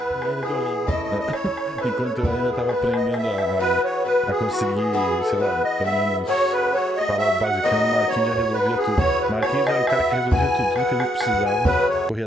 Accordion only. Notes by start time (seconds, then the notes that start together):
Already playing: B4
0.43 G#4
0.88 D#5
1.03 D#5
1.19 D#5
1.34 C#5
1.80 B4
2.05 C#5
2.15 A4
2.27 B4
2.51 G#4
2.71 B4
2.96 D#5
3.09 D#5
3.18 E5
3.60 B4
3.85 C#5
4.06 B4
4.31 G#4
4.51 F#4
4.76 G#4
4.95 G#4
5.19 A4
5.41 B4
5.64 D#5
5.85 E5
6.29 C#5
6.53 B4
6.74 C#5
6.97 D#5
7.19 E5
7.43 F#5
7.64 D#5
8.09 C#5
8.53 B4
8.78 G#4
8.98 C#5
9.22 B4
9.42 C#5
9.67 D#5
9.88 E5
10.12 F#5
10.33 G#5
10.77 F#5
11.21 F#5
11.46 G#5
11.66 B4
11.90 C#5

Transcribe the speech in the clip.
Inglês do Duolingo. Enquanto eu ainda tava aprendendo a, a, a conseguir, sei lá, pelo menos falar o basicão, o Marquinhos já resolvia tudo. Marquinhos era o cara que resolvia tudo, tudo que a gente precisava. Corria